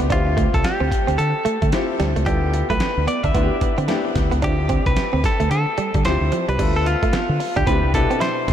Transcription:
Already playing: B2 B3 D4 E4 G4
0.00 C#2
0.10 D2 C4 D4 F4 G4 E5, kick, closed hi-hat
0.27 muted clean electric guitar stroke
0.37 A3, kick, closed hi-hat
0.54 C2 A4, kick, closed hi-hat
0.64 G4, muted fingered electric bass stroke, snare, closed hi-hat
0.80 D2 C4
0.91 muted clean electric guitar stroke, kick, closed hi-hat
1.07 D2 C4, closed hi-hat
1.18 D3 A4, muted clean electric guitar stroke, closed hi-hat
1.45 A3, muted fingered electric bass stroke, closed hi-hat
1.62 D3 A3, kick, closed hi-hat
1.72 C4 E4 F4 G4, muted clean electric guitar stroke, snare, closed hi-hat
2.00 D2 G3, snare, closed hi-hat
2.16 C#2 A3, closed hi-hat
2.26 D2 G3 B3 E4 F4 G4 A4, kick, closed hi-hat
2.54 muted clean electric guitar stroke, closed hi-hat
2.70 B1 A3 B4, kick, closed hi-hat
2.80 muted clean electric guitar stroke, muted fingered electric bass stroke, snare, closed hi-hat
2.97 D2
3.07 B3 D5, closed hi-hat
3.23 D2 D4 E5, kick, closed hi-hat
3.34 D2 B3 D4 E4 F#4, kick, closed hi-hat
3.43 G4
3.61 muted fingered electric bass stroke, muted clean electric guitar stroke, kick, closed hi-hat
3.78 D3 C4, closed hi-hat
3.88 A3 B3 D4 E4 G4, snare, closed hi-hat
4.05 muted clean electric guitar stroke
4.15 D2, kick, snare, closed hi-hat
4.31 C#2 B3, closed hi-hat
4.42 D2 C4 D4 E4 F4 G4, kick, closed hi-hat
4.59 muted clean electric guitar stroke
4.69 C4, kick, closed hi-hat
4.86 C2 B4, kick, closed hi-hat
4.96 muted fingered electric bass stroke, snare, closed hi-hat
5.13 D2 C4
5.24 A4, muted clean electric guitar stroke, kick, snare, closed hi-hat
5.40 D2 A3, closed hi-hat
5.51 D3 A4, muted clean electric guitar stroke, closed hi-hat
5.78 G3, muted fingered electric bass stroke, closed hi-hat
5.94 D3 G3, kick, closed hi-hat
6.05 D2 C4 E4 F4 G4 C5, muted clean electric guitar stroke, snare, closed hi-hat
6.21 D2
6.32 F3, closed hi-hat
6.49 C2 G3 B4, closed hi-hat
6.59 D2 G3 B3 F4 A4 E5, kick, closed hi-hat, crash
6.76 A4
6.86 F4, muted clean electric guitar stroke, closed hi-hat
7.03 A3, kick, closed hi-hat
7.13 B3, muted fingered electric bass stroke, snare, closed hi-hat
7.29 D3
7.40 muted clean electric guitar stroke, open hi-hat
7.56 D2 D4 G4, kick, closed hi-hat
7.67 D2 B3 C4 D4 E4 G4 B4, kick, closed hi-hat
7.83 C2, muted clean electric guitar stroke
7.94 B2 D4 E4 G4 A4, kick, closed hi-hat
8.11 C4, closed hi-hat
8.20 E4 C5, snare, closed hi-hat
8.48 B1, muted clean electric guitar stroke, kick, snare, closed hi-hat

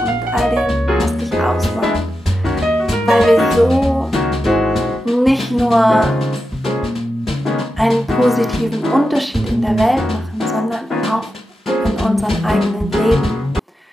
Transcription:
0.05 A#1 F5, brush sweep, snare
0.27 F#5
0.37 B1 D#5, snare, hi-hat pedal
0.57 C#5
0.68 C#2, brush sweep, snare
0.88 F#3 A#3 F4 G#4
1.00 D#2, snare, hi-hat pedal
1.19 snare
1.31 F2 F3 B3 D#4 G#4, brush sweep, snare
1.62 G#2, snare, hi-hat pedal
1.82 E3 G#3 D4 E4, muted upright bass stroke, snare
1.94 E2, brush sweep, snare
2.26 F#2, snare, hi-hat pedal
2.44 D#3 A#3 C#4 F#4, kick, snare
2.57 D#2, brush sweep, snare
2.62 D#5
2.80 F#4
2.88 G#2, snare, hi-hat pedal
2.92 A#4
3.07 C#5, snare
3.20 F#2 D#5, brush sweep, snare
3.37 D#3 A#3 C#4 F#4
3.50 F2, snare, hi-hat pedal
3.70 snare
3.82 D#2, brush sweep, snare
4.13 C#2 D#3 A#3 C#4 F#4, snare, hi-hat pedal
4.32 snare
4.44 G#1 E3 G#3 C4 F#4, brush sweep, snare
4.76 B1, snare, hi-hat pedal
4.95 muted upright bass stroke
5.07 brush sweep, snare
5.26 C3
5.39 snare
5.57 A#2, snare
5.70 brush sweep, snare
5.89 D#3 G#3 C4 C#4 F4
6.02 C#3, snare
6.21 snare
6.32 brush sweep, snare
6.52 C3
6.64 F3 G#3 A#3 C#4 G#4, snare
6.82 A#2, snare
6.95 brush sweep, snare
7.27 C#3, snare
7.45 D#3 G#3 A#3 B3 C#4, snare
7.58 brush sweep, snare
7.77 C#3
7.90 snare
8.08 B2 D#3 G#3 A#3 B3 F#4, snare
8.21 brush sweep, snare
8.53 D#3, snare
8.72 snare
8.83 D#3 G#3 B3 C#4 E4, brush sweep, snare
9.15 snare
9.34 A2, snare
9.46 A#2, brush sweep, snare
9.67 A2
9.78 G2, snare
9.96 F2 D#3 A#3 B3 C#4 F#4, snare
10.09 brush sweep, snare
10.40 D#3 A#3 B3 C#4 F#4, snare
10.72 brush sweep, snare
10.90 D#3 A#3 B3 C#4 F4
11.03 snare
11.22 snare
11.35 brush sweep, snare
11.66 F3 A#3 C4 C#4 G#4, snare
11.85 G#3, snare
11.97 G3, brush sweep, snare
12.18 B2
12.29 E3, snare
12.48 F#3 G3 A#3 B3 C#4 G#4, snare
12.61 F#3, brush sweep, snare
12.80 F3
12.92 D#3 F#3 A#3 B3 C#4 G#4, snare
13.11 C#3, snare
13.23 B2, brush sweep, snare
13.43 C#3
13.55 F3 F#3 A#3 B3 C#4 G#4, snare

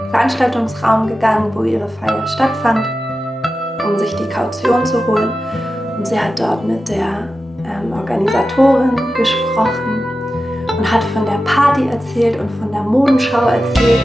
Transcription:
Already playing: D5
0.00 G2
0.34 D4
0.68 D3
1.03 G4
1.37 G2
2.05 D3 E5
2.40 D4 D5
2.75 C3 E5
3.09 C4
3.43 E3 E5
3.78 E4 D5
4.11 G2
4.65 C5
4.82 E3
5.17 C4 E5
5.52 A2 E3 B3 C4 E4
5.88 C4
6.21 E3
6.58 E4
6.89 E2
7.58 E3
7.95 C4
8.27 E2 B4
8.63 D4
8.95 E3 D5
9.15 C5
9.30 G4
9.65 B2 B4
10.33 E2
10.67 F2 A4
11.01 G2 D3 B3 D4 G4
11.37 D4
11.70 D3
12.05 G4
12.41 G2
13.08 A2 B4 D5
13.44 B2
13.75 C2 C3 E3 G3 C4 E4 B4 C5 E5, kick, snare, crash
13.93 G3 C4 E4 B4

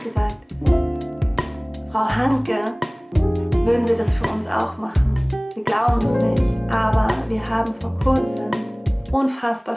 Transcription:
Already playing: D3 C4 F4 E5
0.17 kick
0.29 closed hi-hat
0.49 C#2, closed hi-hat
0.61 D3 C4
0.66 D2 F4, kick, closed hi-hat
0.72 E5
1.01 closed hi-hat
1.22 kick
1.38 cross-stick, closed hi-hat
1.74 closed hi-hat
2.10 A1, closed hi-hat
2.31 cross-stick
2.45 F4, closed hi-hat
2.66 closed hi-hat
2.82 cross-stick, closed hi-hat
3.12 F2 F3 D#4, kick, closed hi-hat
3.19 G4 G#4
3.35 closed hi-hat
3.52 F4, kick, closed hi-hat
3.87 closed hi-hat
4.08 kick
4.23 cross-stick, closed hi-hat
4.60 closed hi-hat
4.95 C2, kick, closed hi-hat
5.16 cross-stick
5.30 G4, closed hi-hat
5.51 closed hi-hat
5.67 cross-stick, closed hi-hat
5.88 kick
5.97 A#2 G#3, closed hi-hat
6.02 A#1 C#4
6.08 B4
6.14 C5
6.20 closed hi-hat
6.37 F4, kick, closed hi-hat
6.72 closed hi-hat
6.93 kick, closed hi-hat
7.09 cross-stick, closed hi-hat
7.45 closed hi-hat
7.66 closed hi-hat
7.81 F2, closed hi-hat
8.01 kick, cross-stick
8.15 A#2 G#3 C#4 F4, closed hi-hat
8.21 C5
8.37 closed hi-hat
8.53 cross-stick, closed hi-hat
8.86 kick, closed hi-hat
9.05 C#2, closed hi-hat

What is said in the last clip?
gesagt, Frau Hanke, würden Sie das für uns auch machen? Sie glauben es nicht, aber wir haben vor kurzem unfassbar